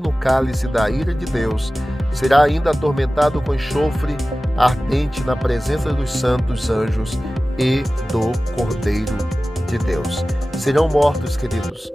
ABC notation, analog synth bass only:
X:1
M:4/4
L:1/16
Q:1/4=123
K:Fdor
V:1 name="Analog synth bass" clef=bass
z2 C,, C,, z2 G,,, G,,, z2 G,,, B,,, z2 C,, C,, | z2 C,, C,, z2 D,, D,, z2 C,, C,, z2 C,, C,, | z2 C,, C,, z2 G,,, G,,, z2 G,,, B,,, z2 C,, C,, | z2 C,, C,, z2 D,, D,, z2 C,, C,, z2 C,, C,, |
z2 F,, F,, z2 F,,, F,,, z2 F,,, E,, z2 F,, F,, | z2 F,, F,, z2 G,, G,, z2 F,, F,, z2 F,, F,, |]